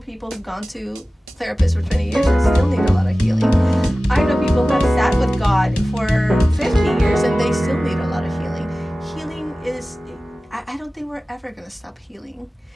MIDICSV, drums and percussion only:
0, 0, Header, 1, 2, 480
1, 0, Start_track
1, 0, Key_signature, 4, "major"
1, 0, Tempo, 321371
1, 456, Time_signature, 4, 2, 24, 8
1, 17550, End_track
2, 0, Start_track
2, 0, Title_t, "Drums"
2, 455, Note_on_c, 9, 42, 52
2, 604, Note_off_c, 9, 42, 0
2, 933, Note_on_c, 9, 42, 51
2, 1082, Note_off_c, 9, 42, 0
2, 1422, Note_on_c, 9, 42, 50
2, 1572, Note_off_c, 9, 42, 0
2, 1900, Note_on_c, 9, 42, 48
2, 2050, Note_off_c, 9, 42, 0
2, 2377, Note_on_c, 9, 51, 44
2, 2381, Note_on_c, 9, 36, 16
2, 2526, Note_off_c, 9, 51, 0
2, 2530, Note_off_c, 9, 36, 0
2, 2854, Note_on_c, 9, 44, 51
2, 2854, Note_on_c, 9, 51, 53
2, 2861, Note_on_c, 9, 36, 21
2, 3003, Note_off_c, 9, 44, 0
2, 3003, Note_off_c, 9, 51, 0
2, 3010, Note_off_c, 9, 36, 0
2, 3164, Note_on_c, 9, 51, 37
2, 3172, Note_on_c, 9, 38, 37
2, 3313, Note_off_c, 9, 51, 0
2, 3321, Note_off_c, 9, 38, 0
2, 3329, Note_on_c, 9, 51, 46
2, 3336, Note_on_c, 9, 38, 33
2, 3340, Note_on_c, 9, 36, 21
2, 3478, Note_off_c, 9, 51, 0
2, 3486, Note_off_c, 9, 38, 0
2, 3489, Note_off_c, 9, 36, 0
2, 3648, Note_on_c, 9, 36, 45
2, 3797, Note_off_c, 9, 36, 0
2, 3809, Note_on_c, 9, 44, 47
2, 3809, Note_on_c, 9, 51, 60
2, 3819, Note_on_c, 9, 36, 16
2, 3959, Note_off_c, 9, 44, 0
2, 3959, Note_off_c, 9, 51, 0
2, 3968, Note_off_c, 9, 36, 0
2, 4291, Note_on_c, 9, 51, 50
2, 4300, Note_on_c, 9, 36, 20
2, 4441, Note_off_c, 9, 51, 0
2, 4449, Note_off_c, 9, 36, 0
2, 4773, Note_on_c, 9, 44, 45
2, 4773, Note_on_c, 9, 51, 55
2, 4783, Note_on_c, 9, 36, 18
2, 4923, Note_off_c, 9, 44, 0
2, 4923, Note_off_c, 9, 51, 0
2, 4932, Note_off_c, 9, 36, 0
2, 5086, Note_on_c, 9, 51, 38
2, 5235, Note_off_c, 9, 51, 0
2, 5261, Note_on_c, 9, 51, 56
2, 5263, Note_on_c, 9, 36, 19
2, 5411, Note_off_c, 9, 51, 0
2, 5413, Note_off_c, 9, 36, 0
2, 5566, Note_on_c, 9, 51, 38
2, 5715, Note_off_c, 9, 51, 0
2, 5731, Note_on_c, 9, 44, 62
2, 5731, Note_on_c, 9, 51, 55
2, 5739, Note_on_c, 9, 36, 20
2, 5880, Note_off_c, 9, 44, 0
2, 5880, Note_off_c, 9, 51, 0
2, 5889, Note_off_c, 9, 36, 0
2, 6034, Note_on_c, 9, 51, 44
2, 6047, Note_on_c, 9, 36, 41
2, 6183, Note_off_c, 9, 51, 0
2, 6196, Note_off_c, 9, 36, 0
2, 6206, Note_on_c, 9, 51, 48
2, 6218, Note_on_c, 9, 36, 24
2, 6355, Note_off_c, 9, 51, 0
2, 6368, Note_off_c, 9, 36, 0
2, 6685, Note_on_c, 9, 44, 45
2, 6685, Note_on_c, 9, 51, 60
2, 6697, Note_on_c, 9, 36, 16
2, 6835, Note_off_c, 9, 44, 0
2, 6835, Note_off_c, 9, 51, 0
2, 6847, Note_off_c, 9, 36, 0
2, 7000, Note_on_c, 9, 51, 41
2, 7149, Note_off_c, 9, 51, 0
2, 7175, Note_on_c, 9, 51, 59
2, 7178, Note_on_c, 9, 36, 21
2, 7324, Note_off_c, 9, 51, 0
2, 7328, Note_off_c, 9, 36, 0
2, 7648, Note_on_c, 9, 44, 54
2, 7648, Note_on_c, 9, 51, 61
2, 7656, Note_on_c, 9, 36, 22
2, 7797, Note_off_c, 9, 44, 0
2, 7797, Note_off_c, 9, 51, 0
2, 7806, Note_off_c, 9, 36, 0
2, 7962, Note_on_c, 9, 51, 42
2, 8112, Note_off_c, 9, 51, 0
2, 8131, Note_on_c, 9, 51, 46
2, 8135, Note_on_c, 9, 36, 19
2, 8280, Note_off_c, 9, 51, 0
2, 8285, Note_off_c, 9, 36, 0
2, 8603, Note_on_c, 9, 44, 47
2, 8603, Note_on_c, 9, 51, 57
2, 8614, Note_on_c, 9, 36, 15
2, 8752, Note_off_c, 9, 44, 0
2, 8752, Note_off_c, 9, 51, 0
2, 8763, Note_off_c, 9, 36, 0
2, 8912, Note_on_c, 9, 51, 37
2, 9062, Note_off_c, 9, 51, 0
2, 9087, Note_on_c, 9, 51, 56
2, 9093, Note_on_c, 9, 36, 19
2, 9236, Note_off_c, 9, 51, 0
2, 9243, Note_off_c, 9, 36, 0
2, 9560, Note_on_c, 9, 44, 51
2, 9560, Note_on_c, 9, 51, 56
2, 9572, Note_on_c, 9, 36, 23
2, 9710, Note_off_c, 9, 44, 0
2, 9710, Note_off_c, 9, 51, 0
2, 9722, Note_off_c, 9, 36, 0
2, 9728, Note_on_c, 9, 38, 26
2, 9873, Note_on_c, 9, 51, 44
2, 9877, Note_off_c, 9, 38, 0
2, 9904, Note_on_c, 9, 38, 41
2, 10022, Note_off_c, 9, 51, 0
2, 10054, Note_off_c, 9, 38, 0
2, 10058, Note_on_c, 9, 36, 45
2, 10068, Note_on_c, 9, 38, 53
2, 10207, Note_off_c, 9, 36, 0
2, 10218, Note_off_c, 9, 38, 0
2, 10448, Note_on_c, 9, 36, 55
2, 10451, Note_on_c, 9, 49, 58
2, 10598, Note_off_c, 9, 36, 0
2, 10600, Note_off_c, 9, 49, 0
2, 17550, End_track
0, 0, End_of_file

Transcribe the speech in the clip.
people who've gone to therapists for 20 years and still need a lot of healing. Mm-hmm. I know people who have sat with God for 50 years and they still need a lot of healing. Healing is, I, I don't think we're ever going to stop healing.